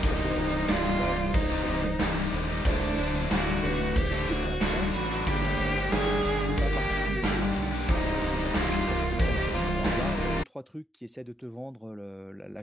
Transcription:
<<
  \new Staff \with { instrumentName = "Vibraphone" } { \time 4/4 \key c \minor \tempo 4 = 92 bes'8 c''8 d''4 c''4 r4 | c''4 r8 b'8 c''4 r8 b''8~ | b''8 c''8 d''4 bes'4 r4 | c''4 r8 bes'8 c''4 r8 bes'8 | }
  \new Staff \with { instrumentName = "Cello" } { \time 4/4 \key c \minor ees'4 f'4 ees'4. r8 | d'4 fis'4 g'8 fis'4 fis'8 | g'4 aes'4 g'4. r8 | ees'4 f'4 g'8 f'4 f'8 | }
  \new Staff \with { instrumentName = "Distorted electric guitar" } { \clef bass \time 4/4 \key c \minor <c, g, c g ees'>8. <c g ees'>16 <c, g, c g ees'>8 <g, c g ees'>8. <c g ees'>16 <g, c g ees'>8 <c, g, c g ees'>16 <c g ees'>8 <c g ees'>16 | <d, a, d fis a d'>8. <d fis a d'>16 <d, a, d fis a d'>8 <d fis a d'>8. <d fis a d'>16 <d fis a d'>8 <d, a, d fis a d'>16 <d fis a d'>8 <d fis a d'>16 | <g, d g bes d' g'>8. <g bes d' g'>16 <g, d g bes d' g'>8 <g bes d' g'>8. <g bes d' g'>16 <g bes d' g'>8 <g, d g bes d' g'>16 <g bes d' g'>8 <g bes d' g'>16 | <c, g, c g ees'>8. <c g ees'>16 <c, g, c g ees'>8 <g, c g ees'>8. <c g ees'>16 <g, c g ees'>8 <c, g, c g ees'>16 <c g ees'>8 <c g ees'>16 | }
  \new Staff \with { instrumentName = "Overdriven electric guitar" } { \clef bass \time 4/4 \key c \minor <c, g, c g ees'>8. <c g ees'>16 <c, g, c g ees'>8 <g, c g ees'>8. <c g ees'>16 <g, c g ees'>8 <c, g, c g ees'>16 <c g ees'>8 <c g ees'>16 | <d, a, d fis a d'>8. <d fis a d'>16 <d, a, d fis a d'>8 <d fis a d'>8. <d fis a d'>16 <d fis a d'>8 <d, a, d fis a d'>16 <d fis a d'>8 <d fis a d'>16 | <g, d g bes d' g'>8. <g bes d' g'>16 <g, d g bes d' g'>8 <g bes d' g'>8. <g bes d' g'>16 <g bes d' g'>8 <g, d g bes d' g'>16 <g bes d' g'>8 <g bes d' g'>16 | <c, g, c g ees'>8. <c g ees'>16 <c, g, c g ees'>8 <g, c g ees'>8. <c g ees'>16 <g, c g ees'>8 <c, g, c g ees'>16 <c g ees'>8 <c g ees'>16 | }
  \new Staff \with { instrumentName = "Fingered electric bass" } { \clef bass \time 4/4 \key c \minor c,,8 c,,8 c,,8 c,,8 c,,8 c,,8 c,,8 ees,,8 | d,,8 d,,8 d,,8 d,,8 d,,8 d,,8 d,,8 a,,8 | g,,8 g,,8 g,,8 g,,8 g,,8 g,,8 g,,8 b,,8 | c,,8 c,,8 c,,8 c,,8 c,,8 c,,8 c,,8 c,,8 | }
  \new DrumStaff \with { instrumentName = "Drums" } \drummode { \time 4/4 <cymc bd>8 cymc8 <cymc sn>8 cymc8 <cymc bd>8 cymc8 <cymc sn>8 cymc8 | <cymc bd>8 <cymc sn>8 <cymc sn>8 cymc8 <cymc bd>8 cymc8 <cymc sn>8 cymc8 | <cymc bd>8 <cymc sn>8 <cymc sn>8 cymc8 <cymc bd>8 cymc8 <cymc sn>8 cymc8 | <cymc bd>16 sn16 <cymc sn>8 <cymc sn>8 cymc8 <cymc bd>8 cymc8 <cymc sn>8 cymc8 | }
>>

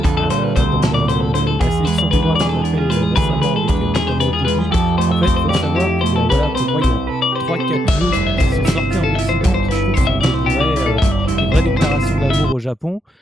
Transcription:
<<
  \new Staff \with { instrumentName = "Clean electric guitar" } { \time 6/8 \key g \mixolydian \tempo 4. = 77 b'16 a'16 c''16 b'16 c''8 a'16 d''16 c''16 a'16 c''16 a'16 | gis'8 b'16 d''16 b'16 b'16 d''16 a'16 gis'8 b'16 gis'16 | b'16 gis'16 b'16 a'16 b'8 gis'16 c''16 b'16 gis'16 b'16 gis'16 | a'8 c''16 e''16 c''16 c''16 d''16 a'16 g'8 c''16 a'16 |
b'16 a'16 c''16 b'16 c''8 a'16 d''16 c''16 a'16 c''16 a'16 | e''16 d''16 c''16 e''16 c''16 b'16 c''16 c''8 a'16 e''16 c''16 | a'16 c''16 b'8 c''16 e''16 d''16 c''16 g'16 d''8 a'16 | e''16 d''16 c''16 e''16 c''16 b'16 c''16 c''8 a'16 e''16 c''16 | }
  \new Staff \with { instrumentName = "Clean electric guitar" } { \time 6/8 \key g \mixolydian << { a'4 c'2 | gis'4 d'8 gis'8 d'16 f'8. | gis'4 d'8 gis'8 d'16 f'8. | g'4 c'8 g'8 e'4 |
b'4 e'8 b'8 g'4 | r8 e'4 e'8 f'8 e'8 | r8 e'4 e'8 d'16 f'16 e'8 | r8 e'4 e'8 f'8 e'8 | } \\ { d8 g4 b,8 c8 d8 | e8 gis2 gis8 | e8 gis2 gis8 | f8 a2 a8 |
c8 c'2 c'8 | g,4 c2 | g,4 c2 | g,4 c2 | } >> }
  \new Staff \with { instrumentName = "Picked electric bass" } { \clef bass \time 6/8 \key g \mixolydian f,8 r8 d,2 | e,4 e,2 | d,8 r8 e,2 | f,4 f,2 |
c,8 r8 c,8 r4. | g,,8 f,,8 g,,2 | g,,4 g,,8 c,4. | g,,8 f,,8 g,,2 | }
  \new DrumStaff \with { instrumentName = "Drums" } \drummode { \time 6/8 <hh bd>8 hh8 <hh bd>8 <hh sn>8 hh8 hh8 | <hh bd>8 hh8 <hh bd>8 <hh sn>8 hh8 hh8 | <hh bd>8 hh8 <hh bd>8 <hh sn>8 hh8 hh8 | <hh bd>8 hh8 <hh bd>8 <hh sn>8 hh8 hh8 |
<hh bd>8 hh8 <hh bd>8 r4. | <cymc bd>8 hh8 <hh bd>8 <hh sn>8 hh8 hh8 | <hh bd>8 hh8 <hh bd>8 <hh sn>8 hh8 hh8 | <hh bd>8 hh8 <hh bd>8 <hh sn>8 hh8 hh8 | }
>>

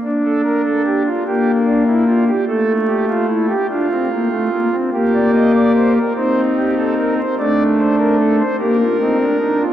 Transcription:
<<
  \new Staff \with { instrumentName = "Pipe organ" } { \time 6/8 \key g \minor \tempo 4. = 49 << { r2. | r2. | r16 d''16 ees''16 d''16 c''16 bes'16 c''8 g'16 a'16 bes'16 c''16 | d''8 c''16 bes'16 a'16 c''16 bes'4. | } \\ { r16 a'16 bes'16 a'16 g'16 f'16 g'8 d'16 e'16 f'16 g'16 | a'8 g'16 f'16 e'16 g'16 f'4. | g'4. ees'4. | d'4. g'16 f'16 ees'16 d'16 ees'16 f'16 | } >> }
  \new Staff \with { instrumentName = "Pipe organ" } { \time 6/8 \key g \minor d'4. bes4. | a4. d'16 c'16 bes16 a16 bes16 c'16 | bes4. c'4. | a4. bes8 c'8 d'8 | }
>>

